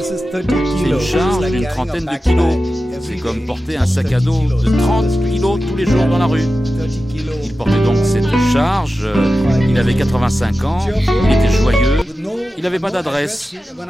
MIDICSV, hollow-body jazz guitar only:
0, 0, Header, 1, 2, 480
1, 0, Start_track
1, 0, Key_signature, 1, "major"
1, 0, Tempo, 906344
1, 239, Time_signature, 4, 2, 24, 8
1, 2638, Tempo, 892857
1, 6420, End_track
2, 0, Start_track
2, 0, Title_t, "Hollow-body jazz guitar"
2, 0, Program_c, 0, 26
2, 0, Note_on_c, 0, 60, 45
2, 0, Note_on_c, 0, 64, 40
2, 0, Note_on_c, 0, 66, 44
2, 0, Note_on_c, 0, 72, 57
2, 153, Note_off_c, 0, 72, 0
2, 230, Note_off_c, 0, 60, 0
2, 231, Note_off_c, 0, 64, 0
2, 233, Note_off_c, 0, 66, 0
2, 258, Note_on_c, 0, 59, 56
2, 273, Note_off_c, 0, 59, 0
2, 273, Note_on_c, 0, 50, 46
2, 275, Note_on_c, 0, 62, 63
2, 275, Note_on_c, 0, 66, 53
2, 296, Note_on_c, 0, 69, 57
2, 555, Note_off_c, 0, 50, 0
2, 556, Note_off_c, 0, 62, 0
2, 594, Note_off_c, 0, 66, 0
2, 600, Note_on_c, 0, 66, 62
2, 605, Note_on_c, 0, 54, 52
2, 845, Note_off_c, 0, 66, 0
2, 847, Note_off_c, 0, 54, 0
2, 1199, Note_on_c, 0, 59, 38
2, 1209, Note_on_c, 0, 66, 38
2, 1210, Note_off_c, 0, 69, 0
2, 1216, Note_on_c, 0, 69, 44
2, 2159, Note_off_c, 0, 59, 0
2, 2164, Note_off_c, 0, 66, 0
2, 2167, Note_off_c, 0, 69, 0
2, 2472, Note_on_c, 0, 57, 49
2, 2507, Note_on_c, 0, 62, 46
2, 2531, Note_on_c, 0, 65, 51
2, 3109, Note_off_c, 0, 57, 0
2, 3115, Note_on_c, 0, 56, 48
2, 3126, Note_off_c, 0, 62, 0
2, 3131, Note_on_c, 0, 60, 47
2, 3139, Note_off_c, 0, 65, 0
2, 3142, Note_on_c, 0, 62, 53
2, 4072, Note_off_c, 0, 56, 0
2, 4078, Note_off_c, 0, 62, 0
2, 4078, Note_on_c, 0, 55, 45
2, 4080, Note_off_c, 0, 60, 0
2, 4085, Note_on_c, 0, 62, 46
2, 4104, Note_off_c, 0, 55, 0
2, 4110, Note_on_c, 0, 55, 53
2, 4111, Note_on_c, 0, 67, 58
2, 4390, Note_off_c, 0, 67, 0
2, 4391, Note_off_c, 0, 55, 0
2, 4439, Note_on_c, 0, 59, 71
2, 4440, Note_on_c, 0, 71, 77
2, 4587, Note_off_c, 0, 71, 0
2, 4588, Note_off_c, 0, 59, 0
2, 4876, Note_on_c, 0, 55, 41
2, 4883, Note_off_c, 0, 62, 0
2, 4885, Note_on_c, 0, 60, 38
2, 4890, Note_on_c, 0, 62, 48
2, 5916, Note_on_c, 0, 66, 59
2, 5973, Note_off_c, 0, 55, 0
2, 5976, Note_on_c, 0, 54, 49
2, 5991, Note_off_c, 0, 66, 0
2, 5999, Note_off_c, 0, 60, 0
2, 6002, Note_on_c, 0, 57, 57
2, 6005, Note_off_c, 0, 62, 0
2, 6020, Note_on_c, 0, 64, 56
2, 6033, Note_off_c, 0, 64, 0
2, 6036, Note_on_c, 0, 68, 59
2, 6039, Note_on_c, 0, 64, 66
2, 6157, Note_off_c, 0, 64, 0
2, 6159, Note_on_c, 0, 69, 70
2, 6267, Note_off_c, 0, 68, 0
2, 6269, Note_on_c, 0, 73, 97
2, 6322, Note_off_c, 0, 69, 0
2, 6370, Note_off_c, 0, 73, 0
2, 6404, Note_on_c, 0, 70, 65
2, 6420, Note_off_c, 0, 54, 0
2, 6420, Note_off_c, 0, 57, 0
2, 6420, Note_off_c, 0, 70, 0
2, 6420, End_track
0, 0, End_of_file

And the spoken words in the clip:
C'est une charge d'une trentaine de kilos. C'est comme porter un sac à dos de 30 kilos tous les jours dans la rue. Il portait donc cette charge. Il avait 85 ans. Il était joyeux. Il n'avait pas d'adresse.